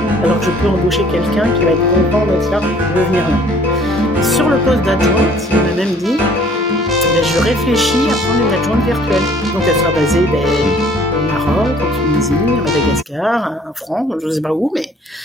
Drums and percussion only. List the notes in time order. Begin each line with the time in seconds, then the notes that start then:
0.08 high conga, short guiro
0.25 cowbell, high conga, low agogo, long guiro
0.41 cowbell, low agogo, claves
0.58 cowbell, low conga, low timbale, low agogo, short guiro
0.75 low conga, short guiro
0.92 cowbell, high conga, low agogo, long guiro, claves
1.10 high conga
1.27 cowbell, high conga, low timbale, low agogo, short guiro
1.44 cowbell, high conga, low agogo, short guiro
1.61 cowbell, high conga, low conga, low agogo, long guiro, claves
1.78 high conga
1.94 cowbell, high conga, low timbale, low agogo, short guiro
2.11 high conga, low agogo, short guiro, claves
2.28 cowbell, high conga, long guiro
2.45 high conga, low agogo
2.62 cowbell, high conga, low timbale, low agogo, short guiro, claves
2.79 high conga, short guiro
2.96 cowbell, high conga, low agogo, long guiro
3.13 cowbell, high conga, low agogo, claves
3.30 cowbell, high conga, low timbale, low agogo, short guiro
3.47 high conga, short guiro
3.64 cowbell, high conga, low agogo, long guiro, claves
3.81 high conga
3.98 cowbell, high conga, low timbale, low agogo, short guiro
4.15 cowbell, high conga, low agogo, short guiro
4.32 cowbell, high conga, low conga, low agogo, long guiro, claves
4.49 high conga
4.66 cowbell, high conga, low timbale, low agogo, short guiro
4.83 high conga, low agogo, short guiro, claves
4.99 cowbell, high conga, high timbale, long guiro, claves
5.17 cowbell, high conga, high timbale, long guiro, claves
5.51 cowbell, high conga, high timbale, long guiro, claves
6.19 cowbell, high conga, high timbale, long guiro, claves
6.36 cowbell, high conga, low agogo, claves
6.53 high conga
6.69 cowbell, high conga, low timbale, low agogo
6.86 cowbell, high conga, low agogo
7.03 cowbell, high conga, low conga, low agogo, claves
7.21 high conga, low conga
7.38 cowbell, high conga, low timbale, low agogo
7.55 high conga, low agogo, claves
7.72 cowbell, high conga
7.89 high conga, low agogo
8.05 cowbell, high conga, low timbale, low agogo, claves
8.22 high conga
8.39 cowbell, high conga, low agogo
8.56 cowbell, high conga, low agogo, claves
8.73 cowbell, high conga, low timbale, low agogo
8.90 high conga
9.07 cowbell, high conga, low agogo, claves
9.25 high conga
9.41 cowbell, high conga, low timbale, low agogo
9.59 cowbell, high conga, low agogo
9.75 cowbell, high conga, low conga, low agogo, claves
9.93 high conga
10.09 cowbell, high conga, low timbale, low agogo
10.26 high conga, low agogo, claves
10.43 cowbell, high conga
10.60 high conga, low agogo
10.77 cowbell, high conga, low timbale, low agogo, claves
10.95 high conga
11.12 cowbell, high conga, low agogo
11.29 cowbell, high conga, low agogo, claves
11.46 cowbell, high conga, low timbale, low agogo
11.63 high conga
11.80 cowbell, high conga, low agogo, long guiro, claves
11.97 high conga
12.14 cowbell, high conga, low timbale, low agogo, short guiro
12.31 cowbell, high conga, low agogo, short guiro
12.47 cowbell, high conga, low conga, low agogo, long guiro, claves
12.65 high conga
12.82 cowbell, high conga, low timbale, low agogo, short guiro
12.98 high conga, low agogo, short guiro, claves